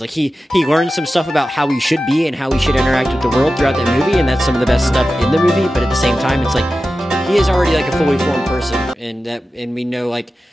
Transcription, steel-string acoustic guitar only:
2.51 2.76 F3 medium
2.77 3.04 F3 medium
2.77 3.04 G3 medium
2.77 3.04 C4 medium
2.77 3.05 G4 loud
3.05 3.57 C3 medium
3.31 3.57 F3 medium
3.31 3.58 G3 medium
3.31 3.58 C4 medium
3.31 3.59 G4 medium
3.59 3.85 F3 medium
3.86 4.12 F3 medium
3.86 4.12 G3 loud
3.86 4.12 C4 medium
3.86 4.13 G4 loud
4.13 4.39 E3 medium
4.39 4.66 D3 medium
4.67 5.19 C3 medium
4.93 5.08 E3 loud
4.93 5.09 G3 medium
4.93 5.09 C4 loud
4.93 5.07 E4 medium
5.09 5.21 C4 medium
5.09 5.21 E4 medium
5.21 5.73 G2 medium
5.48 5.63 E3 medium
5.48 5.63 G3 medium
5.48 5.63 C4 medium
5.48 5.62 E4 medium
5.63 5.76 C4 medium
5.63 5.75 E4 medium
5.75 6.27 C3 medium
6.02 6.17 E3 medium
6.02 6.17 G3 loud
6.02 6.17 C4 medium
6.02 6.16 E4 loud
6.17 6.30 C4 soft
6.17 6.29 E4 medium
6.29 6.55 D3 medium
6.56 6.82 E3 medium
6.84 7.09 F3 medium
7.10 7.37 F3 medium
7.10 7.37 G3 medium
7.10 7.37 C4 medium
7.10 7.37 G4 loud
7.38 7.90 C3 medium
7.65 7.79 F3 medium
7.65 7.80 G3 medium
7.65 7.80 C4 medium
7.65 7.79 G4 medium
7.80 7.93 C4 soft
7.80 7.92 G4 medium
7.92 8.18 F3 medium
8.19 8.45 F3 medium
8.19 8.45 G3 medium
8.19 8.46 C4 medium
8.19 8.46 G4 loud
8.46 8.93 C3 medium
8.72 8.87 F3 medium
8.72 8.88 G3 medium
8.72 8.88 C4 medium
8.72 8.86 G4 medium
8.87 8.93 C4 medium
8.87 8.93 G4 medium

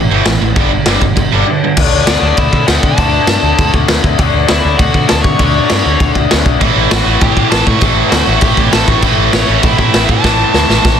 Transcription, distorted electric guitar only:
0.11 0.25 A2 medium
0.11 0.25 E3 medium
0.11 0.25 A3 medium
0.27 0.40 A2 medium
0.27 0.40 E3 medium
0.41 0.54 A2 medium
0.41 0.55 E3 medium
0.55 0.70 G2 loud
0.55 0.70 D3 loud
0.55 0.70 G3 loud
0.71 0.85 G2 medium
0.71 0.85 D3 medium
0.88 1.01 G2 medium
0.88 1.01 D3 medium
0.88 1.02 G3 loud
1.02 1.15 G2 medium
1.02 1.15 D3 medium
1.16 1.30 G2 medium
1.16 1.30 D3 medium
1.32 1.45 G2 medium
1.32 1.46 D3 medium
1.32 1.46 G3 loud
1.47 1.60 G2 medium
1.47 1.61 D3 medium
1.64 1.77 G2 medium
1.64 1.77 D3 medium
6.61 7.06 A2 loud
6.61 7.05 E3 loud
6.61 7.04 A3 loud
7.04 7.51 A2 medium
7.04 7.53 E3 medium
7.04 7.54 A3 medium
7.52 7.81 A2 medium
7.52 7.83 E3 medium
7.52 7.83 A3 medium
7.82 8.30 A2 loud
7.82 8.30 E3 loud
7.82 8.28 A3 loud
8.28 8.73 A2 medium
8.28 8.74 E3 medium
8.28 8.74 A3 loud
8.74 9.03 A2 medium
8.74 9.04 E3 medium
8.74 9.05 A3 medium
9.03 9.49 A2 loud
9.03 9.48 E3 loud
9.03 9.47 A3 loud
9.48 9.94 A2 medium
9.48 9.94 E3 medium
9.48 9.96 A3 medium
9.94 10.22 A2 medium
9.94 10.23 E3 medium
9.94 10.24 A3 medium
10.22 10.68 A2 medium
10.22 10.68 E3 loud
10.22 10.69 A3 loud
10.70 11.00 A2 medium
10.70 11.00 E3 medium
10.70 11.00 A3 loud

